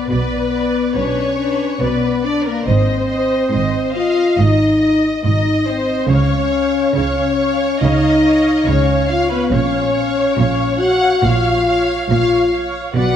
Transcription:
0.09 B1 B2 B3 B4 D5
0.52 B4 D5
0.95 B1 B2 C#4 D4 B4 C#5
1.38 D4 B4
1.81 B1 B2 B3 B4 D5
2.24 D4 B4 D5
2.46 A#3 A#4
2.66 G#1 G#2 C4 C5 D#5
3.09 D#5
3.52 G#1 G#2 D#5
3.95 F4 D#5 F5
4.37 G#1 G#2 D#4 D#5
4.80 D#5
5.24 G#1 G#2 D#4 D#5
5.66 C4 C5 D#5
6.08 C#2 C#3 C#4 C#5 F5
6.52 C#5 F5
6.95 C#2 C#3 C#4 C#5 F5
7.39 C#5 F5
7.81 C#2 C#3 D#4 C#5 D#5 F5
8.24 C#5 F5
8.67 C#2 C#3 C#4 C#5 F5
9.09 F4 C#5 F5
9.31 B3 B4
9.52 A#1 A#2 C#4 C#5 F5
9.96 C#5 F5
10.38 A#1 A#2 C#5 F5
10.79 F#4 C#5 F5 F#5
11.23 A#1 A#2 F4 C#5 F5
11.68 C#5 F5
12.09 A#1 A#2 F4 C#5 F5
12.52 C#5 F5
12.94 B1 B2 F#4 B4 D5 F#5

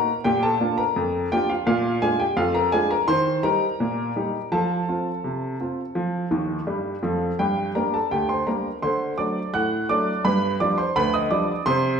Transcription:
Already playing: A#4 A#5
0.24 A#2 G4 G5
0.43 A4 A5
0.60 A#3 D4 F4
0.78 A#4 A#5
0.96 F2
1.32 A#3 D4 F4 G4 G5
1.50 F4 F5
1.67 A#2 F4 F5
2.02 G#3 D4 F4 G#4 G#5
2.20 G4 G5
2.37 F2 F4 F5
2.55 A#4 A#5
2.72 G#3 D4 F4 G#4 G#5
2.91 A#4 A#5
3.08 D#3 C5 C6
3.43 G3 D#4 G4 A#4 A#5
3.80 A#2
4.16 G3 D#4 G4
4.52 F3 A4 A5
4.88 C4 F4
5.24 C3
5.60 C4 F4
5.95 F3
6.31 D#2 D#3
6.67 G2 G3
7.03 F2 F3
7.39 G2 G4 G5
7.75 G3 A#3 D4 A#4 A#5
7.94 A4 A5
8.11 D2 G4 G5
8.29 C5 C6
8.47 G3 A#3 D4 A#4 A#5
8.82 D3 C5 C6
9.18 F#3 A3 D4 D5 D6
9.54 A2 F#5 F#6
9.89 F#3 A3 D4 D5 D6
10.25 G2 B4 B5
10.60 F3 G3 D4 D5 D6
10.78 C5 C6
10.96 D2 B4 B5
11.14 D#5 D#6
11.31 F3 G3 D4 D5 D6
11.66 C3 C5 C6

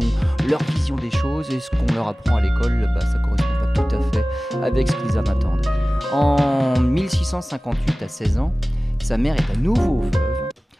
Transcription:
Already playing: G#3 D#4 F4 C5
0.01 G#1, open hi-hat
0.22 kick
0.39 snare, closed hi-hat
0.49 snare, closed hi-hat
0.59 snare, closed hi-hat
0.67 snare, closed hi-hat
0.76 kick, closed hi-hat
0.98 snare
1.13 C#5, kick, closed hi-hat
1.50 closed hi-hat
1.72 A#1, snare
1.88 snare, closed hi-hat
2.26 C#2 F5, kick, closed hi-hat
2.47 A#1
2.63 closed hi-hat
3.01 A#1, closed hi-hat
3.38 C#5, snare, closed hi-hat
3.76 C4 C#4 G#4, kick, closed hi-hat
4.13 C5, kick, closed hi-hat
4.50 C3 A#3 F4, closed hi-hat
4.72 G#1
4.88 C#5, snare, closed hi-hat
5.09 kick
5.25 C2, closed hi-hat
5.46 G#1
5.63 D#5, closed hi-hat
6.01 C5, open hi-hat
6.22 kick
6.38 snare, closed hi-hat
6.60 snare
6.75 kick, closed hi-hat
6.97 snare
7.13 kick, closed hi-hat
7.50 closed hi-hat
7.72 D#1, snare
7.88 snare, closed hi-hat
8.25 G1, kick, closed hi-hat
8.46 D#1
8.63 closed hi-hat
9.00 D#1, closed hi-hat
9.38 snare, closed hi-hat
9.75 G3 C#4 F4, kick, closed hi-hat
10.13 C5, kick, closed hi-hat

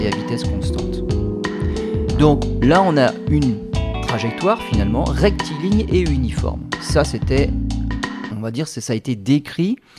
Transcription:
Already playing: E3 F#3 B3 D#4 B4
0.12 cross-stick, closed hi-hat
0.44 kick, closed hi-hat
0.63 kick
0.70 F4
0.76 F#1 F#3 F#4, closed hi-hat
1.09 G#1 F#3 G#3 D#4 G#4, kick, closed hi-hat
1.44 muted upright bass stroke, cross-stick, closed hi-hat
1.61 E1, kick
1.76 A3 A4, closed hi-hat
1.94 F#1, kick
2.08 G1 F#3 A3 B3, kick, closed hi-hat
2.42 closed hi-hat
2.62 cross-stick
2.75 cross-stick, closed hi-hat
3.08 closed hi-hat
3.27 kick
3.42 closed hi-hat
3.61 muted upright bass stroke
3.73 A1 C#4 E4, kick, closed hi-hat
3.94 D4 F#4
4.08 E4 G4, cross-stick, closed hi-hat
4.27 D4 F#4
4.40 F#4 A4, closed hi-hat
4.59 G4 B4
4.72 C2 E3 B3 D4, kick, closed hi-hat
5.06 closed hi-hat
5.27 cross-stick
5.39 cross-stick, closed hi-hat
5.72 kick, closed hi-hat
5.91 kick
6.06 D2, closed hi-hat
6.37 E2, kick, closed hi-hat
6.72 muted upright bass stroke, cross-stick, closed hi-hat
6.89 C2, kick
7.04 closed hi-hat
7.22 G#1, kick
7.36 A1 G#3 B3 C#4, kick, closed hi-hat
7.70 closed hi-hat
7.91 cross-stick
8.03 cross-stick, closed hi-hat
8.24 cross-stick

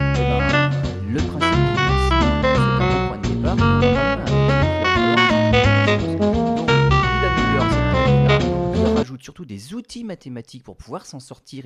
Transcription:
Already playing: C#2 C#4
0.14 B3, snare, hi-hat pedal
0.40 C#4
0.48 C#3, snare, hi-hat pedal
0.53 D4
0.71 snare
0.83 F#2, brush sweep, kick, snare
1.18 F2, kick, snare, hi-hat pedal
1.40 E4, snare
1.52 C#2 F4, kick, snare, hi-hat pedal
1.64 A#1
1.74 F#1 F#4, snare
1.86 C2 G4, brush sweep, kick, snare
2.11 E4
2.20 D2 D4, kick, snare, hi-hat pedal
2.42 C4, kick, snare
2.54 C2 A#3, kick, snare, hi-hat pedal
2.80 F#3
2.89 B1, brush sweep, kick, snare
3.23 A#1, kick, snare, hi-hat pedal
3.45 kick, snare
3.57 F#1 A#3, kick, snare, hi-hat pedal
3.80 B3, snare
3.92 A1 C#4, brush sweep, kick, snare
4.16 F3
4.26 C#2 G#3, kick, snare, hi-hat pedal
4.48 C#4, snare
4.60 F2 D#4, kick, snare
4.85 F#4
4.95 A#2 F4, brush sweep, kick, snare
5.16 F#4, snare
5.29 A2 D#4, kick, snare, hi-hat pedal
5.51 B3, kick, snare
5.63 G#2 C#4, kick, snare, hi-hat pedal
5.75 snare
5.85 G#3, snare
5.87 snare
5.98 F#2 E3, brush sweep, kick, snare
6.19 G#3, snare
6.33 E2 A#3, kick, snare
6.45 snare
6.55 muted upright bass stroke, snare
6.67 C#2 A#4, kick, snare, hi-hat pedal
6.89 G4, kick, snare
7.02 B1 F#4, brush sweep, kick, snare
7.36 A1, kick, snare, hi-hat pedal
7.59 E4, snare
7.70 B1 D4, kick, snare, hi-hat pedal
7.92 C4, kick, snare
8.05 C#2 B3, brush sweep, kick, snare
8.29 G#3
8.39 D#2 F3, kick, snare, hi-hat pedal
8.51 C#2
8.62 B1
8.73 F2 A3, snare
8.85 D#2, snare
8.96 C2, snare

